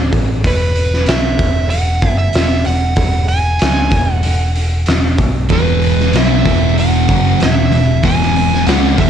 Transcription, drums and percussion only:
0.13 kick, open hi-hat
0.44 kick, open hi-hat
0.76 open hi-hat
0.94 snare
1.06 snare, open hi-hat
1.39 kick, open hi-hat
1.70 open hi-hat
2.02 kick, open hi-hat
2.33 snare, open hi-hat
2.65 open hi-hat
2.96 kick, open hi-hat
3.28 open hi-hat
3.59 snare, open hi-hat
3.91 kick, open hi-hat
4.23 open hi-hat
4.56 open hi-hat
4.86 snare, open hi-hat
5.18 kick, open hi-hat
5.49 kick, open hi-hat
5.82 open hi-hat
6.00 snare
6.13 snare, open hi-hat
6.45 kick, open hi-hat
6.78 open hi-hat
7.09 kick, open hi-hat
7.40 snare, open hi-hat
7.72 open hi-hat
8.03 kick, open hi-hat
8.22 snare
8.36 open hi-hat
8.54 snare
8.66 snare, open hi-hat
8.98 kick, open hi-hat

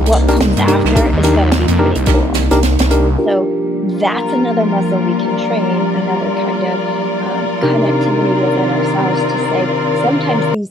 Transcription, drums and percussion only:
0.06 closed hi-hat
0.12 shaker
0.28 closed hi-hat
0.31 closed hi-hat
0.36 closed hi-hat
0.41 snare, closed hi-hat
0.57 closed hi-hat
0.68 closed hi-hat
0.85 snare
0.96 kick, closed hi-hat
1.23 closed hi-hat, shaker
1.52 snare, closed hi-hat
1.68 closed hi-hat
1.95 closed hi-hat
2.06 kick, snare, closed hi-hat
2.34 snare, closed hi-hat, shaker
2.51 snare, closed hi-hat
2.63 snare, closed hi-hat
2.79 snare, closed hi-hat
2.91 closed hi-hat

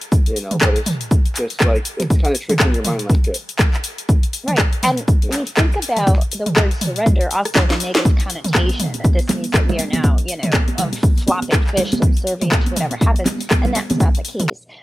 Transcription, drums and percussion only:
0.01 closed hi-hat, shaker
0.12 kick, shaker
0.26 closed hi-hat, shaker
0.36 open hi-hat, shaker
0.51 closed hi-hat, mid tom, shaker
0.61 kick, cross-stick, clap, shaker
0.76 closed hi-hat, shaker
0.86 mid tom, open hi-hat, shaker
1.01 closed hi-hat, shaker
1.11 kick, shaker
1.25 closed hi-hat, shaker
1.36 clap, open hi-hat, shaker
1.50 closed hi-hat, shaker
1.60 kick, cross-stick, clap, shaker
1.75 shaker
1.85 open hi-hat, shaker
2.00 closed hi-hat, mid tom, shaker
2.10 kick, shaker
2.25 closed hi-hat, shaker
2.35 open hi-hat, shaker
2.49 closed hi-hat, mid tom, shaker
2.60 kick, cross-stick, clap, shaker
2.74 closed hi-hat, shaker
2.84 mid tom, open hi-hat, shaker
2.99 closed hi-hat, shaker
3.10 kick, shaker
3.24 closed hi-hat, shaker
3.34 open hi-hat, shaker
3.49 closed hi-hat, shaker
3.59 kick, cross-stick, clap, shaker
3.74 clap, shaker
3.84 open hi-hat, shaker
3.98 closed hi-hat, shaker
4.09 kick, shaker
4.23 closed hi-hat, shaker
4.33 open hi-hat, shaker
4.48 closed hi-hat, mid tom, shaker
4.58 kick, cross-stick, clap, shaker
4.73 closed hi-hat, shaker
4.83 mid tom, open hi-hat, shaker
4.97 closed hi-hat, shaker
5.08 kick, shaker
5.22 closed hi-hat, shaker
5.32 clap, open hi-hat, shaker
5.47 closed hi-hat, shaker
5.57 kick, cross-stick, clap, shaker
5.72 shaker
5.82 open hi-hat, shaker
5.97 closed hi-hat, mid tom, shaker
6.07 kick, shaker
6.21 closed hi-hat, shaker
6.32 open hi-hat, shaker
6.46 closed hi-hat, mid tom, shaker
6.56 kick, cross-stick, clap, shaker
6.71 closed hi-hat, shaker
6.81 mid tom, open hi-hat, shaker
6.96 closed hi-hat, shaker
7.06 kick, shaker
7.21 closed hi-hat, shaker
7.31 open hi-hat, shaker
7.45 cross-stick, closed hi-hat, shaker
7.55 kick, cross-stick, snare, clap, shaker
7.70 snare, closed hi-hat, shaker
7.80 open hi-hat, shaker
7.95 snare, closed hi-hat, shaker
8.05 kick, muted conga, shaker
8.20 closed hi-hat, shaker
8.30 open hi-hat, shaker
8.44 closed hi-hat, mid tom, muted conga, shaker
8.55 kick, cross-stick, clap, high conga, shaker
8.69 closed hi-hat, muted conga, shaker
8.80 mid tom, open hi-hat, shaker
8.94 closed hi-hat, muted conga, shaker
9.04 kick, high conga, shaker
9.19 closed hi-hat, shaker
9.29 clap, open hi-hat, muted conga, high conga, low conga, shaker
9.44 closed hi-hat, shaker
9.54 kick, cross-stick, clap, muted conga, high conga, shaker
9.69 low conga, shaker
9.79 open hi-hat, muted conga, high conga, shaker
9.93 closed hi-hat, mid tom, high conga, shaker
10.04 kick, muted conga, shaker
10.18 closed hi-hat, shaker
10.28 open hi-hat, shaker
10.43 closed hi-hat, mid tom, muted conga, shaker
10.53 kick, cross-stick, clap, high conga, shaker
10.68 closed hi-hat, muted conga, shaker
10.78 mid tom, open hi-hat, low conga, shaker
10.92 closed hi-hat, muted conga, shaker
11.03 kick, high conga, shaker
11.18 closed hi-hat, shaker
11.28 open hi-hat, muted conga, high conga, shaker
11.42 closed hi-hat, high conga, shaker
11.52 kick, cross-stick, clap, muted conga, shaker
11.67 clap, shaker
11.77 open hi-hat, muted conga, high conga, low conga, shaker
11.92 closed hi-hat, high conga, shaker
12.02 kick, muted conga, shaker
12.17 closed hi-hat, shaker
12.27 open hi-hat, shaker
12.41 closed hi-hat, mid tom, muted conga, shaker
12.52 kick, cross-stick, clap, high conga, shaker
12.66 closed hi-hat, muted conga, shaker
12.76 mid tom, open hi-hat, shaker
12.91 closed hi-hat, muted conga, shaker
13.01 kick, high conga, shaker
13.16 closed hi-hat, shaker
13.25 clap, open hi-hat, muted conga, high conga, low conga, shaker
13.41 closed hi-hat, shaker
13.51 kick, cross-stick, clap, muted conga, high conga, shaker
13.65 low conga, shaker
13.75 open hi-hat, muted conga, high conga, shaker
13.90 closed hi-hat, mid tom, high conga, shaker
14.00 kick, muted conga, shaker
14.15 closed hi-hat, shaker
14.25 open hi-hat, shaker
14.40 closed hi-hat, mid tom, muted conga, shaker

